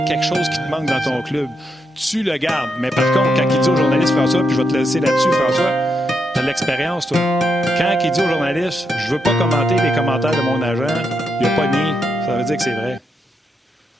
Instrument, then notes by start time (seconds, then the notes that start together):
guzheng
Already playing: D#3 D#5 F5
0.35 G5
0.88 G5
2.49 D#5
2.92 D#5
2.96 C3 C5
3.24 G3
3.50 C4
3.77 D#4
4.03 G4
5.06 C5
5.32 D#5
5.48 A#5 C6
5.55 F5 G5
6.09 D#5
6.36 G5
6.62 G5
7.14 F3 F5
7.41 G5
7.63 F5 G5
8.18 G5
8.89 G5
9.25 A#2 A#5
9.51 F5
9.78 G5
10.28 C6
10.33 G5 A#5
10.88 F5
10.95 F5
11.04 F5
11.11 F5
11.19 F5
11.26 F5
11.43 G3 G5
11.73 D#5
12.02 F5
12.60 G5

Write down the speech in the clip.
quelque chose qui te manque dans ton club. Tu le gardes. Mais par contre, quand il dit au journaliste, François, puis je vais te laisser là-dessus, François, tu as de l'expérience, toi. Quand il dit au journaliste, je ne veux pas commenter les commentaires de mon agent, il a pas nié. Ça veut dire que c'est vrai.